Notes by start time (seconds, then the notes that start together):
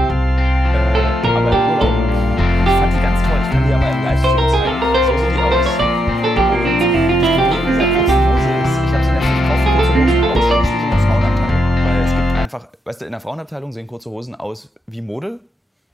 Already playing: C4 C6
0.09 C2 F5 A5, muted clean electric guitar stroke
0.38 C4
0.65 F3
0.95 A3 A4
1.23 A#1 A#2 A#4 D5 F5
1.52 A#2 D4 G4
1.81 A#1 A2 A4
2.09 G2
2.37 F1 F2 F3 A3 C4 F5 A5
2.66 C4 G4
2.94 F3
3.24 A3
3.51 C2 C3 E5 G5
3.81 C3 E4
4.09 C2
4.24 C5
4.38 A#4, muted clean electric guitar stroke
4.54 G#4
4.65 C2 C3 A4 F5 A5
4.82 A#4
4.95 C4 C5
5.10 A#4
5.23 F3
5.38 A#4
5.52 A3 C5
5.66 C#5
5.79 A#1 A#2 D5 A#5 C6
6.07 A#2 C4
6.24 D4 A4
6.36 A#1 F3 G4
6.52 A#3
6.65 C4 D4
6.81 F4
6.94 F1 F2 E4 F5 A5
7.09 F4
7.23 C4 E4
7.38 G4
7.51 F3 A4
7.67 C4
7.80 A3 F4
7.96 F4
8.07 C2 C3 G4 E5 G5 C6
8.37 C3 E4
8.64 C2 E3
8.93 C4
9.20 C2 C3 F3 A3 C4 A4 F5 A5
9.50 C4
9.66 G#4
9.79 F3 A4
9.95 C4
10.07 A3 F4
10.23 A4
10.35 A#1 A#2 A#4 D5 A#5
10.51 D5
10.63 A#2 D4
10.92 G1 F3
11.21 C4
11.49 F1 F2 F5 A5
11.77 C4
12.06 F3
12.35 A3